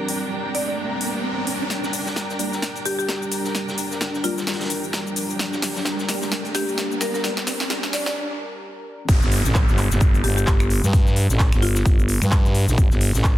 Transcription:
Already playing: G3 C4 D4 G4 A#4 G5 A#5, riser
0.09 open hi-hat
0.55 D5, open hi-hat
0.68 D5
1.01 open hi-hat
1.47 open hi-hat
1.70 G3 D4 A#4, snare, closed hi-hat, riser, shaker
1.83 snare, shaker
1.93 open hi-hat, shaker
2.06 snare, shaker
2.16 snare, closed hi-hat, shaker
2.30 snare, shaker
2.39 G3 A#3 D4 A#4, closed hi-hat, open hi-hat, shaker
2.52 snare, shaker
2.62 snare, closed hi-hat, shaker
2.75 closed hi-hat, shaker
2.85 G4, closed hi-hat, open hi-hat, shaker
2.99 G4, shaker
3.09 snare, closed hi-hat, shaker
3.22 shaker
3.31 closed hi-hat, open hi-hat, shaker
3.44 snare, shaker
3.55 snare, closed hi-hat, shaker
3.68 snare, shaker
3.78 closed hi-hat, open hi-hat, shaker
3.91 snare, shaker
4.01 snare, closed hi-hat, shaker
4.14 snare, shaker
4.24 G3 A#3 D4 F4 A#4, closed hi-hat, open hi-hat, shaker
4.38 snare, shaker
4.47 snare, closed hi-hat, shaker
4.53 snare, closed hi-hat
4.60 snare, closed hi-hat, shaker
4.65 snare, closed hi-hat
4.70 closed hi-hat, open hi-hat, shaker
4.84 shaker
4.93 snare, closed hi-hat, shaker
5.07 shaker
5.16 closed hi-hat, open hi-hat, shaker
5.30 shaker
5.39 snare, closed hi-hat, shaker
5.52 snare, shaker
5.62 snare, open hi-hat, shaker
5.76 snare, shaker
5.85 snare, closed hi-hat, shaker
5.99 snare, shaker
6.09 G3 A#3 D4 A#4, snare, closed hi-hat, open hi-hat, shaker
6.21 snare, shaker
6.32 snare, closed hi-hat, shaker
6.45 closed hi-hat, shaker
6.54 G4, snare, closed hi-hat, open hi-hat, shaker
6.69 shaker
6.77 snare, closed hi-hat, shaker
6.92 shaker
7.00 G3 A#3 D4 A#4, snare, closed hi-hat, open hi-hat, shaker
7.14 A#4, snare, shaker
7.24 G3 A#3 D4 A#4, snare, closed hi-hat, shaker
7.37 snare, shaker
7.47 snare, closed hi-hat, open hi-hat, shaker
7.60 snare, shaker
7.70 G3 A#3 D4 A#4, snare, closed hi-hat, shaker
7.83 snare, shaker
7.93 D5, snare, closed hi-hat, open hi-hat, shaker
8.06 D5, snare, shaker
9.09 G1 G3 D4, kick, closed hi-hat, crash, downlifter, shaker
9.22 G1, snare, shaker
9.31 open hi-hat
9.45 A1, snare, shaker
9.55 kick, snare, clap, closed hi-hat, shaker
9.68 G1, snare, shaker
9.78 clap, closed hi-hat, open hi-hat
9.91 G1, snare, shaker
10.00 kick, closed hi-hat, shaker
10.14 closed hi-hat, shaker
10.24 G1 G4, closed hi-hat, open hi-hat
10.37 G4, shaker
10.47 G1, kick, snare, clap, closed hi-hat, shaker
10.60 finger snap, shaker
10.70 closed hi-hat, open hi-hat
10.83 G2, snare, shaker
10.93 kick, closed hi-hat, shaker
11.07 snare, shaker
11.16 closed hi-hat, open hi-hat
11.29 A1, snare, shaker
11.39 kick, snare, clap, closed hi-hat, shaker
11.52 G1, finger snap, snare, shaker
11.62 F4, closed hi-hat, open hi-hat
11.75 snare, shaker
11.85 G1, kick, closed hi-hat, shaker
11.99 shaker
12.09 closed hi-hat, open hi-hat
12.22 G2, finger snap, shaker
12.31 kick, clap, closed hi-hat, shaker
12.45 snare, shaker
12.55 open hi-hat
12.68 A#1, snare, shaker
12.78 G1, kick, closed hi-hat, shaker
12.91 G1, snare, shaker
13.01 open hi-hat
13.14 A1, snare, shaker
13.24 kick, snare, clap, closed hi-hat, shaker

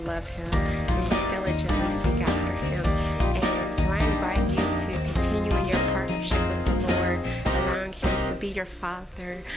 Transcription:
0.52 D#2 A#3 D#4 G4 D5, kick, closed hi-hat
0.88 A#1 G3 D#4 F4 G4, kick, closed hi-hat
1.01 snare
1.10 A#3 D#4 G4 D5, snare, closed hi-hat
1.29 muted fingered electric bass stroke
1.47 D#2 D#4, closed hi-hat
1.68 G2 G3 A#3 D4 D#4 G4 D5, kick, closed hi-hat
2.04 D#2 A#3, kick, closed hi-hat
2.25 F2 A#3 D4 D#4 G4 D5, snare, closed hi-hat
2.62 D2 C4, open hi-hat
2.83 D#2 A#3 D#4 G4 D5, kick, closed hi-hat
3.20 A#1 G3 D#4 F4 G4, kick, closed hi-hat
3.33 snare
3.42 A#3 D#4 G4 D5, snare, closed hi-hat
3.61 muted fingered electric bass stroke
3.78 D#2 D#4, kick, closed hi-hat
3.99 G3 A#3 D4 D#4 G4 D5, kick, closed hi-hat
4.35 G2 A#3, kick, closed hi-hat
4.47 D#2, snare
4.57 F2 A#3 D4 D#4 G4 D5 D#5, snare, closed hi-hat
4.93 D#2 C4, closed hi-hat
5.05 snare
5.15 F2 C4 F4 G#4 D#5, kick, closed hi-hat
5.51 C2 D#4 F4 G#4, kick, closed hi-hat
5.63 snare
5.72 C2 C4 D#4 F4 G#4 D#5, snare, closed hi-hat
6.08 F3 D#4, closed hi-hat
6.30 F2 C4 D#4 F4 G#4 D#5, kick, closed hi-hat
6.66 G2 A#3, kick, closed hi-hat
6.79 snare
6.87 F2 C4 D#4 F4 G#4 D#5, snare, closed hi-hat
7.24 A#1 C4, open hi-hat
7.44 C2 C4 D#4 G4 A#4 D#5, kick, snare, crash
8.02 C2 C4 D#4 G4 A#4 D#5, kick, snare

